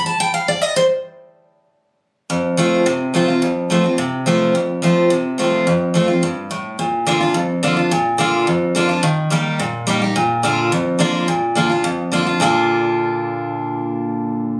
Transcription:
\new Staff \with { instrumentName = "Steel-string acoustic guitar" } { \time 4/4 \key bes \major \tempo 4 = 214 << { a''8 g''8 f''8 d''8 ees''8 c''8 r4 | r1 | r4 <f a c' f'>4 r4 <f a c' f'>8 <c' f'>8 | r4 <f a c' f'>8 <c' f'>8 r4 <f a c' f'>4 |
r4 <f a c' f'>4 r4 <f a c' f'>4 | r4 <f a c' f'>8 <c' f'>8 r2 | r4 <d bes d' f'>8 <d' f'>8 r4 <d bes d' f'>8 <d' f'>8 | r4 <d bes d' f'>4 r4 <d bes d' f'>8 <d' f'>8 |
r4 <g bes ees' g'>4 r4 <g bes ees' g'>8 <ees' g'>8 | r4 <d bes d' f'>4 r4 <d bes d' f'>4 | r4 <d bes d' f'>8 <d' f'>8 r4 <d bes d' f'>8 <d' f'>8 | <bes, d bes d' f'>1~ |
<bes, d bes d' f'>1 | } \\ { r1 | r1 | f,2 c2 | f,2 c2 |
f,2 c2 | f,2 g,4 a,4 | bes,2 f,2 | bes,2 f,2 |
ees2 bes,2 | bes,2 f,2 | bes,2 f,2 | r1 |
r1 | } >> }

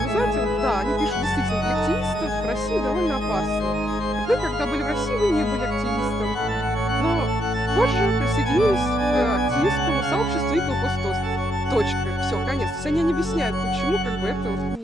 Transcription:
<<
  \new Staff \with { instrumentName = "Pipe organ" } { \time 4/4 \key gis \phrygian \tempo 4 = 114 << { e''16 gis''16 e''16 b'16 e''16 gis'16 b'16 gis''16 fis''16 a''16 fis''16 dis''16 fis''16 a'16 dis''16 a''16 | dis''16 gis''16 dis''16 bis'16 dis''16 gis'16 bis'16 gis''16 dis''16 gis''16 dis''16 bis'16 dis''16 gis'16 bis'16 gis''16 | \key fis \minor eis''16 b''16 eis''16 cis''16 eis''16 b'16 cis''16 b''16 eis''16 b''16 eis''16 cis''16 eis''16 b'16 cis''16 b''16 | fis''16 a''16 fis''16 cis''16 fis''16 a'16 cis''16 a''16 fis''16 a''16 fis''16 cis''16 fis''16 a'16 cis''16 a''16 |
gis''16 d''16 gis''16 d''16 gis''16 gis'16 d''16 gis''16 fis''16 a''16 fis''16 cis''16 eis''16 b''16 eis''16 cis''16 | fis''16 a''16 fis''16 cis''16 fis''16 a'16 cis''16 a''16 fis''16 a''16 fis''16 cis''16 fis''16 a'16 cis''16 a''16 | r4 r16 fis''16 r2 r8 | } \\ { gis,2 fis,4 dis'8 r8 | gis,4 dis'8 r8 dis8 r8 dis'8 r8 | gis,4 cis'8 r8 gis8 r8 cis'8 r8 | a,4 cis'8 r8 a,8 cis'8 a8 r8 |
b,4 d'8 r8 cis4 cis4 | fis,4 cis'8 r8 cis8 r8 cis'8 r8 | fis,16 cis16 cis'16 fis'16 a'16 r16 cis''16 fis''16 cis''16 fis''16 a'16 fis'16 cis16 cis'16 cis16 cis'16 | } >> }
  \new Staff \with { instrumentName = "Pipe organ" } { \clef bass \time 4/4 \key gis \phrygian gis,,2 fis,,2 | gis,,1 | \key fis \minor gis,,1 | a,,2 a,,2 |
b,,2 cis,4 cis,4 | fis,,1 | fis,,1 | }
>>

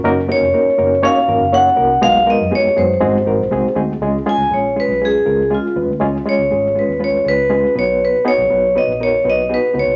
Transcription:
<<
  \new Staff \with { instrumentName = "Vibraphone" } { \time 4/4 \key des \mixolydian \tempo 4 = 120 r8 des''4. f''4 ges''4 | f''8 ees''8 des''8 c''2 r8 | r8 aes''8 des''8 ces''8 aes'4 f'8 r8 | r8 des''4 ces''8 des''8 ces''4 des''8 |
ces''8 des''4 ees''8 des''8 ees''8 ces''8 des''8 | }
  \new Staff \with { instrumentName = "Reed electric piano" } { \time 4/4 \key des \mixolydian <bes des' ees' ges' bes'>8 <bes des' ees' ges' bes'>8 <bes des' ees' ges' bes'>8 <bes des' ees' ges' bes'>8 <bes des' ees' ges' des''>8 <bes des' ees' ges' bes'>8 <bes des' ees' ges' des''>8 <bes des' ees' ges' bes'>8 | <aes ces' ees' ges' aes'>8 <aes ces' ees' ges' bes'>8 <aes ces' ees' ges' aes'>8 <aes ces' ees' ges' aes'>8 <aes c' ees' ges' aes'>8 <aes c' ees' ges' bes'>8 <aes c' ees' ges' aes'>8 <aes c' ees' ges' aes'>8 | <aes des' f' aes'>8 <aes des' f' aes'>8 <aes des' f' aes'>8 <aes des' f' aes'>8 <aes des' f' aes'>8 <aes des' f' bes'>8 <aes des' f' aes'>8 <aes des' f' ces''>8 | <aes des' f' aes'>8 <aes des' f' aes'>8 <aes des' f' aes'>8 <aes des' f' aes'>8 <aes des' f' ces''>8 <aes des' f' aes'>8 <aes des' f' aes'>8 <ces' ees' ges' ces''>8~ |
<ces' ees' ges' ces''>8 <ces' ees' ges' aes'>8 <ces' ees' ges' ces''>8 <ces' ees' ges' ces''>8 <ces' ees' ges' bes'>8 <ces' ees' ges' ces''>8 <ces' ees' ges' aes'>8 <ces' ees' ges' ces''>8 | }
  \new Staff \with { instrumentName = "Fingered electric bass" } { \clef bass \time 4/4 \key des \mixolydian ges,,8. f,,16 r8 ges,,8. r16 aes,,16 ges,,8. c,8 | ces,8. ges,16 r8 ges,8 aes,,16 aes,16 aes,,16 bes,,16 c,16 r16 d,8 | des,8 r16 des,16 bes,,8. ces,8. des,8. r16 ees,16 d,16 | des,8 r16 des,16 aes,,8. ees,8. des,4 ces,8~ |
ces,8 r16 ces,16 ces,8. bes,,8. ces,8. r16 des,16 c,16 | }
>>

